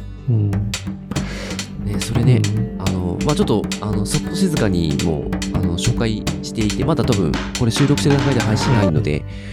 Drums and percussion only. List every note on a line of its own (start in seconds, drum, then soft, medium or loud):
0.53 high conga medium
0.74 closed hi-hat medium
0.87 high conga medium
1.16 closed hi-hat medium
1.16 high conga medium
1.16 low conga medium
1.50 closed hi-hat soft
1.50 high conga medium
1.59 closed hi-hat medium
1.94 high conga medium
2.02 closed hi-hat medium
2.15 low conga medium
2.23 high conga medium
2.44 closed hi-hat medium
2.57 high conga medium
2.86 closed hi-hat medium
2.86 high conga medium
2.86 low conga medium
3.21 closed hi-hat soft
3.21 high conga medium
3.29 closed hi-hat medium
3.42 low conga medium
3.64 high conga medium
3.72 closed hi-hat medium
3.93 high conga medium
4.14 closed hi-hat medium
4.27 high conga medium
4.57 closed hi-hat medium
4.57 high conga medium
4.57 low conga medium
4.90 closed hi-hat soft
4.90 high conga medium
4.99 closed hi-hat medium
5.33 high conga loud
5.42 closed hi-hat medium
5.55 low conga medium
5.63 high conga medium
5.84 closed hi-hat medium
5.97 high conga medium
6.27 closed hi-hat medium
6.27 high conga medium
6.27 low conga medium
6.61 closed hi-hat soft
6.61 high conga medium
6.70 closed hi-hat medium
6.82 low conga medium
7.04 high conga medium
7.04 low conga medium
7.12 closed hi-hat medium
7.34 snare soft
7.55 closed hi-hat medium
7.76 snare soft
7.98 closed hi-hat medium
8.10 cross-stick medium
8.19 snare soft
8.32 closed hi-hat soft
8.40 cross-stick medium
8.40 closed hi-hat medium
8.61 snare medium
8.82 closed hi-hat medium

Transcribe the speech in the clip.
うん。ね、それね、あの、まあちょっと、あの、そっと静かにも、あの、紹介していて、まだ多分、これ収録してる段階で配信ないので、